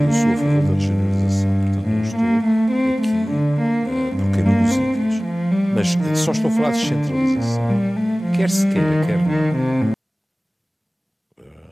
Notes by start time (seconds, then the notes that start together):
Already playing: D3
0.11 A#3
0.40 D3
0.68 G2
1.87 A2
2.15 A#3
2.44 A3
2.72 C4
3.02 A3
3.31 D3
3.61 A#3
3.89 C4
4.17 G2
4.45 A#3
4.71 C4
4.98 A3
5.24 F3
5.51 G3
5.78 F3
6.03 D#3
6.30 A3
6.57 A#3
6.83 D3
7.11 C4
7.40 A#2
7.69 G3
7.97 A3
8.24 F3
8.50 G3
8.76 D#3
9.03 F3
9.29 D#3
9.56 C3
9.82 A2